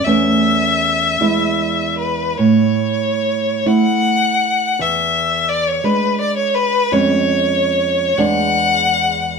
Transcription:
<<
  \new Staff \with { instrumentName = "Violin" } { \time 6/8 \key a \major \tempo 4. = 52 e''2~ e''8 b'8 | cis''4. fis''4. | e''4 d''16 cis''16 b'8 d''16 cis''16 b'8 | cis''4. fis''4. | }
  \new Staff \with { instrumentName = "Nylon-string guitar" } { \clef bass \time 6/8 \key a \major <e, a cis'>4. <e, gis e'>4. | a,4. <a e'>4. | e,4. <gis d'>4. | <eis, gis cis'>4. <e, gis d'>4. | }
>>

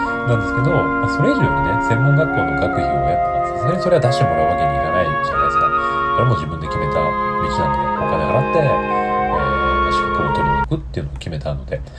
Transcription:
<<
  \new Staff \with { instrumentName = "Flute" } { \time 6/8 \key bes \minor \tempo 4. = 45 des'''8 c'''4 bes''4 ges''8 | f''4 ees''8 f''4 des'''8 | ees'''8 des'''8 r8 c'''4 bes''8 | aes''4 ges''8 des'''4 bes''8 | }
  \new Staff \with { instrumentName = "Oboe" } { \time 6/8 \key bes \minor f''2. | ees''4. des''4. | bes'4 r8 aes'4. | c''4. bes'4. | }
  \new Staff \with { instrumentName = "Clarinet" } { \time 6/8 \key bes \minor des'4. des'4. | f'2. | f'4 r8 aes'4. | ges'4. f'4. | }
  \new Staff \with { instrumentName = "French horn" } { \time 6/8 \key bes \minor bes4. f4.~ | f4. bes4. | bes4 r8 aes4.~ | aes4. aes4. | }
  \new Staff \with { instrumentName = "Bassoon" } { \clef bass \time 6/8 \key bes \minor bes,4. des4. | c4. des4. | des4 r8 f4. | ees4. f,4. | }
>>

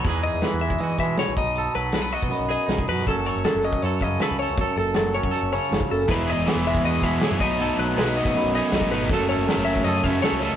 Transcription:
<<
  \new Staff \with { instrumentName = "Clean electric guitar" } { \time 4/4 \key e \major \tempo 4 = 159 b'8 dis''8 b'8 e''8 dis''8 e''8 cis''8 dis''8~ | dis''8 b'8 b'8 dis''4 dis''4 b'8 | a'8 cis''8 a'8 dis''8 cis''8 dis''8 b'8 cis''8~ | cis''8 a'8 a'8 cis''4 cis''4 a'8 |
b'8 dis''8 b'8 e''8 dis''8 e''8 cis''8 dis''8~ | dis''8 b'8 b'8 dis''4 dis''4 b'8 | a'8 cis''8 a'8 e''8 dis''8 e''8 cis''8 dis''8 | }
  \new Staff \with { instrumentName = "Clean electric guitar" } { \time 4/4 \key e \major << { <e gis dis' gis'>8 gis'4 gis8 fis'8 gis8 gis'8 dis'8 | a'4 gis16 b16 fis'8 b8 gis'8 dis'8 dis'8 | <fis cis' a'>8 a'4 cis'8 a'8 cis'8 a'8 a'8 | a'8 a'4 cis'8 a'8 cis'4. |
dis'8 gis'4 gis8 fis'8 gis8 gis'8 dis'8 | a'4 gis16 b16 fis'8 b8 gis'8 dis'8 dis'8 | a'8 a'4 cis'8 a'8 cis'8 a'8 a'8 | } \\ { e,4 e4. b,4 b,8~ | b,8 fis4. fis,4. b,8 | fis,4 fis4. cis4. | fis,4 fis4. cis8 gis,8 fis,8 |
e,4 e4. b,4 b,8~ | b,8 fis4. fis,4. b,8 | fis,4 fis4. cis4. | } >> }
  \new Staff \with { instrumentName = "Overdriven electric guitar" } { \time 4/4 \key e \major r1 | r1 | r1 | r1 |
<e gis b e'>4 <e gis b e'>4. <gis b e'>8 <e gis b e'>8 <b, fis a dis'>8 | <b, fis a dis'>4 <b, fis a dis'>4. <fis a dis'>8 <b, fis a dis'>8 <fis a dis'>8 | <fis, cis fis a cis'>4 <fis, cis fis a cis'>4. <fis a cis'>8 <cis fis a cis'>8 <fis a cis'>8 | }
  \new Staff \with { instrumentName = "Picked electric bass" } { \clef bass \time 4/4 \key e \major e,8. e,16 r16 e,8. e8 e8 r16 b,,16 b,,8~ | b,,8 b,,8 b,,8. b,16 r16 b,,8 r16 b,,8 fis,8 | fis,,8. fis,,16 r16 fis,,8. fis,8 fis,8 r16 cis,8 cis,16~ | cis,16 r16 fis,,8 fis,,8. fis,16 r16 fis,,8 r16 fis,,16 r16 fis,,8 |
e,,8. e,,16 r16 e,,8. e,8 e,8 r16 fis,16 b,,8~ | b,,8 b,,8 b,,8. b,16 r16 b,,8 r16 b,,8 gis,,8 | fis,,8. fis,,16 r16 fis,,8. fis,8 fis,8 r16 cis,8 cis,16 | }
  \new DrumStaff \with { instrumentName = "Drums" } \drummode { \time 4/4 <hh bd>8 hh16 hh16 <hh sn>8 hh16 <hh bd>16 hh16 hh16 <hh bd sn>8 <hh sn>16 hh16 <hho bd>16 hh16 | hh16 hh16 hh16 hh16 <hh sn>16 hh16 hh16 bd16 hh8 hh16 hh16 <hh sn>16 bd16 hho16 sn16 | <hh bd>8 hh16 hh16 <hh sn>16 hh16 hh16 <hh bd>16 hh16 hh16 <hh bd>8 <hh sn>16 hh16 hho16 hh16 | <hh bd>16 hh16 hh16 hh16 <hh sn>16 hh16 hh16 bd16 hh8 hh16 hh16 <hh sn>16 bd16 hho8 |
<hh bd>8 hh16 hh16 <hh sn>16 hh16 hh16 <hh bd sn>16 hh16 hh16 <hh bd>8 <hh sn>16 hh16 <hho bd>16 hh16 | hh16 hh16 hh16 hh16 <hh sn>16 hh16 hh16 <bd sn>16 hh8 hh16 hh16 <hh sn>16 bd16 hho16 sn16 | <hh bd>8 hh16 hh16 <hh sn>16 hh16 hh16 <hh bd sn>16 hh16 hh16 <hh bd sn>8 <hh sn>8 hho16 hh16 | }
>>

